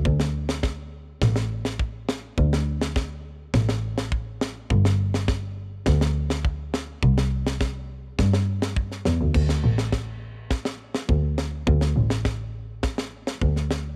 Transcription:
<<
  \new Staff \with { instrumentName = "Double bass" } { \clef bass \time 4/4 \key c \lydian \tempo 4 = 103 d,2 a,,2 | d,2 a,,2 | g,,2 d,2 | c,2 g,4. e,16 d,16 |
d,8 a,,2~ a,,8 d,4 | d,8 a,,2~ a,,8 d,4 | }
  \new DrumStaff \with { instrumentName = "Drums" } \drummode { \time 4/4 bd16 sn8 sn16 <bd sn>4 <bd sn>16 sn8 sn16 bd8 sn8 | bd16 sn8 sn16 <bd sn>4 <bd sn>16 sn8 sn16 bd8 sn8 | bd16 sn8 sn16 <bd sn>4 <bd sn>16 sn8 sn16 bd8 sn8 | bd16 sn8 sn16 <bd sn>4 <bd sn>16 sn8 sn16 bd16 sn16 sn8 |
<cymc bd>16 sn8 sn16 <bd sn>4 <bd sn>16 sn8 sn16 bd8 sn8 | bd16 sn8 sn16 <bd sn>4 <bd sn>16 sn8 sn16 bd16 sn16 sn8 | }
>>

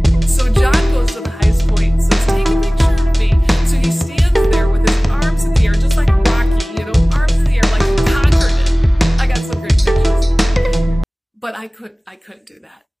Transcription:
<<
  \new Staff \with { instrumentName = "Synth pluck" } { \time 4/4 \key e \minor \tempo 4 = 174 r1 | r1 | r1 | r8 a'8 r2. |
r1 | r1 | r1 | r8 a'8 r4. b'16 b'16 r4 | }
  \new Staff \with { instrumentName = "Synth pluck" } { \time 4/4 \key e \minor e8 r4 g'8 e'2 | e4 e8 r4 g'8 e'4 | e'2 e4 e8 r8 | r8 g'8 e'2 e4 |
e8 r4 g'8 e'2 | e4 e8 r4 g'8 e'4 | e'2 e4 e8 r8 | r8 g'8 e'2 e4 | }
  \new Staff \with { instrumentName = "Synth texture" } { \time 4/4 \key e \minor e'1~ | e'1~ | e'1~ | e'1~ |
e'1~ | e'1 | e'1~ | e'1 | }
  \new Staff \with { instrumentName = "808-style bass" } { \clef bass \time 4/4 \key e \minor e,,2 e,,4 r4 | e,,2~ e,,8 d,,4. | e,,2 e,,4 r4 | e,,2~ e,,8 d,,4. |
e,,2 e,,4 r4 | e,,2~ e,,8 d,,4~ d,,16 g,,16 | e,,2 e,,4 r4 | e,,2~ e,,8 d,,4. | }
  \new DrumStaff \with { instrumentName = "Drums" } \drummode { \time 4/4 <hh bd>8 hh8 hh8 bd8 <hh sn>4 hh8 toml8 | <hh bd>8 hh16 toml16 hh4 <hh sn>8 toml8 hh8 hh8 | <hh bd>8 hh8 hh8 bd8 <hh sn>4 hh8 toml8 | <hh bd>8 hh16 toml16 hh4 <hh sn>8 toml8 hh4 |
<hh bd>8 hh8 hh8 bd8 <hh sn>4 hh8 toml8 | <hh bd>8 hh32 toml16. hh8 toml8 <hh sn>8 <hh sn toml>8 <hh tommh>16 <bd sn>8 toml16 | <cymc hh bd>16 tamb16 hh8 hh8 bd8 <hh sn>8 tamb8 hh8 toml8 | <hh bd>16 tamb16 hh16 toml16 hh8 tamb8 <hh sn tamb>8 toml8 hh4 | }
>>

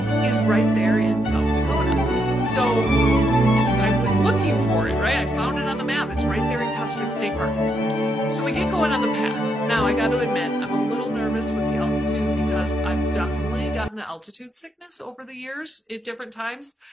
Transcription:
<<
  \new Staff \with { instrumentName = "Violin section" } { \time 3/4 \key d \major \tempo 4 = 146 fis''4 e''4. r8 | fis''8 a''8 b''8 a''16 g''16 fis''8 fis''16 g''16 | a''8 cis'''8 d'''8 cis'''16 b''16 a''8 cis'''16 a''16 | g''8 a''8 b''8 a''16 g''16 fis''8 e''8 |
e''4 d''4 r4 | g''8 a''8 bes''8 a''16 g''16 fis''8 e''16 d''16 | cis''8 e''16 fis''16 g''4. r8 | fis''8 a''8 b''8 a''16 g''16 fis''8 e''16 d''16 |
b'8 d''16 fis''16 g''4. r8 | d''2.~ | d''2. | }
  \new Staff \with { instrumentName = "Violin section" } { \time 3/4 \key d \major << { d''4 d''4 a'8 r8 | a'2. | a'4 a'4 a'4 | d''4 d''4 a'4 |
a'4 fis'8 a'8 b'8 a'16 g'16 | d''8 d''8 d''8 d''8 d''8 d''8 | cis''8 cis''8 cis''8 cis''8 cis''8 cis''8 | c''8 c''8 c''8 c''8 c''8 c''8 |
b'8 b'8 b'8 b'8 b'8 b'8 | d''2.~ | d''2. | } \\ { d'4 d'4 e'8 r8 | fis'4 e'4 fis'4 | fis'4 e'4 cis'4 | g'4 fis'4 e'4 |
fis'4 r2 | g'8 g'8 g'8 g'8 g'8 g'8 | a'8 a'8 a'8 a'8 a'8 a'8 | a'8 a'8 a'8 a'8 a'8 a'8 |
g'8 g'8 g'8 g'8 g'8 g'8 | fis'2.~ | fis'2. | } >> }
  \new Staff \with { instrumentName = "Viola section" } { \time 3/4 \key d \major << { d'4 d'4 cis'8 r8 | d'4 e'4 d'4~ | d'4 cis'4 e'4 | d'4 d'4 cis'4 |
d'4 d'4. r8 | d'8 d'8 d'8 d'8 d'8 d'8 | e'8 e'8 e'8 e'8 e'8 e'8 | d'8 d'8 d'8 d'8 d'8 d'8 |
d'8 d'8 d'8 d'8 d'8 d'8 | d'2.~ | d'2. | } \\ { a4 a4 a8 r8 | a4 fis2 | a2 a4 | g4 g4 g4 |
fis4 fis4. r8 | bes8 bes8 bes8 bes8 bes8 bes8 | a8 a8 a8 a8 a8 a8 | a8 a8 a8 a8 a8 a8 |
b8 b8 b8 b8 b8 b8 | a2.~ | a2. | } >> }
  \new Staff \with { instrumentName = "Cello section" } { \clef bass \time 3/4 \key d \major a,2~ a,8 r8 | d4 cis4 b,4 | a,4 cis4 b,4 | b,4 g,4 a,4 |
d2~ d8 r8 | d4 d4 d4 | d4 d4 d4 | d4 d4 d4 |
d4 d4 d4 | d2.~ | d2. | }
  \new Staff \with { instrumentName = "Double bass section" } { \clef bass \time 3/4 \key d \major a,,2~ a,,8 r8 | d,4 cis,4 b,,4 | a,,4 cis,4 b,,4 | b,,4 g,,4 a,,4 |
d,2~ d,8 r8 | d,4 r2 | d,4 r2 | d,4 r2 |
d,4 r2 | d,2.~ | d,2. | }
>>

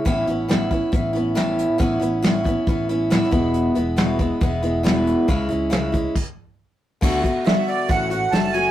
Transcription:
<<
  \new Staff \with { instrumentName = "Accordion" } { \time 4/4 \key a \lydian \tempo 4 = 138 r1 | r1 | r1 | r1 |
r4 e''8 d''8 fis''8 fis''8 a''8 gis''8 | }
  \new Staff \with { instrumentName = "Steel-string acoustic guitar" } { \time 4/4 \key a \lydian <a, e b cis' e'>8 <b cis' e'>8 <a, e b cis' e'>8 <b cis' e'>8 <e b cis' e'>8 <b cis' e'>8 <a, e b cis' e'>4 | <a, e b cis' e'>8 <b cis' e'>8 <a, e b cis' e'>8 <b cis' e'>8 <e b cis' e'>8 <b cis' e'>8 <a, e b cis' e'>8 <e, b, e gis b e'>8~ | <e, b, e gis b e'>8 <e gis b e'>8 <e, b, e gis b e'>8 <e gis b e'>8 <e gis b e'>8 <e gis b e'>8 <e, b, e gis b e'>4 | <cis e gis cis' e'>8 <gis cis' e'>8 <cis e gis cis' e'>8 <gis cis' e'>8 r2 |
<d a b fis'>8 <a b fis'>8 <d a b fis'>4 <a, e a cis' fis'>8 <a cis' fis'>8 <e a cis' fis'>8 <a cis' fis'>8 | }
  \new Staff \with { instrumentName = "Fingered electric bass" } { \clef bass \time 4/4 \key a \lydian a,,8 a,,4. a,,2 | a,,8 a,,4. a,,4. e,,8~ | e,,8 e,,4. e,,2 | cis,8 cis,4. r2 |
d,8 r4. a,,4 fis,,4 | }
  \new DrumStaff \with { instrumentName = "Drums" } \drummode { \time 4/4 <hh bd>8 hh8 <hh sn>8 <hh bd>8 <hh bd>8 hh8 <hh sn>8 hh8 | <hh bd>8 hh8 <hh sn>8 <hh bd>8 <hh bd>8 hh8 <hh sn>16 sn16 <hh bd>8 | hh8 hh8 <hh sn>8 <hh bd>8 <hh bd>8 hh8 <hh sn>8 hh8 | <hh bd>8 hh8 <hh sn>8 <hh bd>8 <cymc bd>4 r4 |
<cymc bd>8 <hh bd>8 <hh sn>8 hh8 <hh bd>8 hh8 <hh sn>8 hh8 | }
>>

